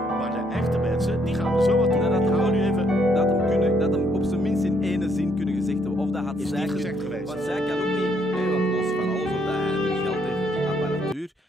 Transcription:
Already playing: D2 B3 D4 E4 B4 C5 E5 F#5 A5 C6 E6 F#6
0.09 A3 D5 G5 B5 D6
0.31 E4
0.54 E1 E2
0.76 E4
0.99 G3
1.23 E4
1.44 B3 B4 E5 G5 B5
1.68 E4
1.90 G3 A4 D5 F#5 A5
2.14 E4
2.36 B3 G4 E5 G5
2.42 C5
2.64 E4
2.87 G3 F#4 B4 D5 F#5
3.15 E4
3.38 E1 E2 A4 E5
3.43 C5
3.67 D4
3.93 G3
4.19 D4
4.46 A3
4.70 D4
4.96 G3
5.20 D4
5.46 A3
5.70 D4
5.95 G3
6.20 D4
6.44 D2
6.69 D4
6.91 B3
7.13 C4
7.35 B3 D4 A4 D5
7.59 A3
7.84 F#3
8.09 A3
8.33 B3 F#4 A4 A5
8.58 F#3
8.80 A3
9.03 F#3
9.25 D2 G4 G5
9.48 E4
9.70 B3
9.90 C4 F#4 F#5
10.13 B3 A4
10.35 F#3
10.56 D3 E4 E5
10.79 B3
11.00 F#3 D4 G4 D5

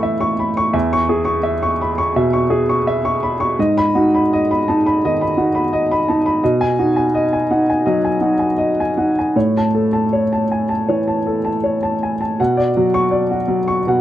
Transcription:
Already playing: E3 A4 E5 B5 C#6
0.03 E5
0.20 C#6
0.39 B5
0.57 C#6
0.73 E2 E5
0.93 C#6
1.09 G#4
1.25 C#6
1.43 E5
1.63 C#6
1.81 B5
1.98 C#6
2.16 B2 E5
2.33 C#6
2.50 G#4
2.69 C#6
2.87 E5
3.05 C#6
3.23 B5
3.40 C#6
3.59 G#2 D#5
3.77 B5
3.95 D#4 F#4
4.15 B5
4.33 D#5
4.51 B5
4.68 D#4 A5
4.86 B5
5.05 D#3 D#5
5.21 B5
5.37 D#4 F#4
5.55 B5
5.73 D#5
5.91 B5
6.08 D#4 A5
6.26 B5
6.43 B2 D#5
6.61 G#5
6.79 D#4 F#4
6.96 G#5
7.15 D#5
7.33 G#5
7.51 D#4 F#5
7.70 G#5
7.86 F#3 D#5
8.05 G#5
8.21 D#4 F#4
8.39 G#5
8.58 D#5
8.80 G#5
8.97 D#4 F#5
9.19 G#5
9.36 A2 C#5
9.57 A5
9.75 A4
9.93 A5
10.13 C#5
10.33 A5
10.52 G#5
10.69 A5
10.89 E3 C#5
11.08 A5
11.27 A4
11.45 A5
11.64 C#5
11.83 A5
12.03 G#5
12.21 A5
12.40 B2 F#5
12.57 D5
12.76 F#3 F#4
12.94 C#6
13.11 D5
13.31 F#4
13.48 F#3
13.68 C#6
13.87 B2 F#5

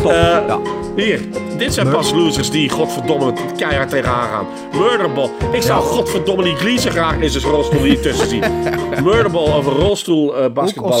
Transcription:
Already playing: F2 C3 F3
0.00 G#3 C4 F4 G#4 C5
0.15 cross-stick, shaker
0.30 F2 C3 F3 G#3 C4 F4
0.34 G#4
0.49 shaker
0.65 cross-stick, shaker
0.83 shaker
0.98 F3 G#3 C4 F4 C5
1.16 shaker
1.31 F3 G#3 C4 F4, shaker
1.35 F4 C5
1.50 shaker
1.66 F3 G#3 C4 F4, kick, shaker
1.85 shaker
1.99 F2 C3 F3 G#3 C4 F4, cross-stick, shaker
2.04 G#4
2.19 shaker
2.33 F3 G#3 C4 F4, kick
2.53 shaker
2.67 F3 A#3 C#4 F4 C#5, shaker
2.72 F4
2.85 cross-stick, shaker
3.03 F3 A#3 C#4 F4
3.20 shaker
3.36 cross-stick, shaker
3.55 shaker
3.70 C#4 F4, kick
3.74 A#3
3.88 shaker
4.02 F3 A#3 C#4 F4, kick, shaker
4.06 C#4 F4 C#5
4.22 shaker
4.37 A#3 C#4 F4
4.56 shaker
4.71 F3 A#3 C#4 F4 G#4, cross-stick, shaker
4.91 shaker
5.05 A#3 D#4 F4
5.09 D#5
5.24 shaker
5.39 D#2 D#3 A#3 D#4 F4 A#4, kick, shaker
5.57 shaker
5.74 D#2 D#3 A#3 D#4 F4 A#4
5.92 shaker
6.08 cross-stick, shaker
6.26 shaker
6.42 D#4 F4 C#5
6.46 A#3
6.59 shaker
6.75 A#1 D#3 A#3 D#4 F4 C5 D#5, shaker
6.93 shaker
7.08 C#2 A#3 D#4 F4, kick
7.28 shaker
7.42 D#3 A#3 D#4 F4 A#4, cross-stick, shaker
7.61 shaker
7.75 C#2 D#4 F4, kick
7.80 A#3
7.95 shaker
8.10 D#2 D#3 A#3 D#4 F4 G4 A#4, shaker
8.28 shaker
8.43 D#2 D#3 A#3 D#4 F4, shaker
8.62 shaker
8.78 cross-stick, shaker
8.95 shaker
9.12 A#3 D#4 F4, kick, shaker
9.29 shaker
9.45 D#3 A#3 D#4 F4 D#5, kick, shaker
9.63 shaker
9.79 D#2 A#3 D#4 F4, kick

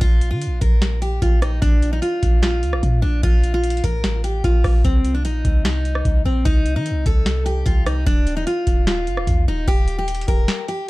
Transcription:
0.01 A#1 F4, kick, closed hi-hat
0.21 closed hi-hat
0.31 D3 F4
0.42 closed hi-hat
0.47 A#1
0.61 A#1 A#4, kick, closed hi-hat
0.82 snare, closed hi-hat
1.02 G4, closed hi-hat
1.22 A#1 F4, kick, closed hi-hat
1.42 D#4, cross-stick, closed hi-hat
1.62 A#1 D4, kick, closed hi-hat
1.82 closed hi-hat
1.93 D#4
2.02 F4, closed hi-hat
2.23 A#1, kick, closed hi-hat
2.42 F4, snare, closed hi-hat
2.63 D2, closed hi-hat
2.73 A#1, cross-stick
2.83 A#2, kick, closed hi-hat
3.02 A#1 D4
3.23 A#1 F4, kick, closed hi-hat
3.44 closed hi-hat
3.54 F4
3.64 closed hi-hat
3.70 closed hi-hat
3.77 closed hi-hat
3.84 A1 A#4, kick, closed hi-hat
4.04 snare, closed hi-hat
4.24 G4, closed hi-hat
4.44 A#1 F4, kick, closed hi-hat
4.64 A#1, kick, cross-stick, open hi-hat
4.84 C2 C4, kick, closed hi-hat
5.05 closed hi-hat
5.14 D4
5.25 A#1 D#4, closed hi-hat
5.45 C2, kick, closed hi-hat
5.65 D#4, snare, closed hi-hat
5.85 closed hi-hat
5.95 cross-stick
6.05 C2, kick, closed hi-hat
6.25 A#1 C4
6.45 C2 D#4, kick, closed hi-hat
6.66 closed hi-hat
6.76 D#3 D#4
6.86 closed hi-hat
6.91 C2
7.06 C2 A4, kick, closed hi-hat
7.26 snare, closed hi-hat
7.46 G4, closed hi-hat
7.66 C2 F4, kick, closed hi-hat
7.86 D#4, cross-stick, closed hi-hat
8.06 D#1 D4, kick, closed hi-hat
8.27 closed hi-hat
8.37 D#4
8.47 F4, closed hi-hat
8.67 D#1, kick, closed hi-hat
8.87 F4, snare, closed hi-hat
9.07 G1, closed hi-hat
9.17 D#1, cross-stick
9.27 D#2, kick, closed hi-hat
9.48 D#1 D#4
9.68 D#1 G4, kick, closed hi-hat
9.88 closed hi-hat
9.99 G4
10.08 closed hi-hat
10.15 closed hi-hat
10.21 closed hi-hat
10.28 D1 A#4, kick, closed hi-hat
10.48 snare, closed hi-hat
10.68 G4, closed hi-hat

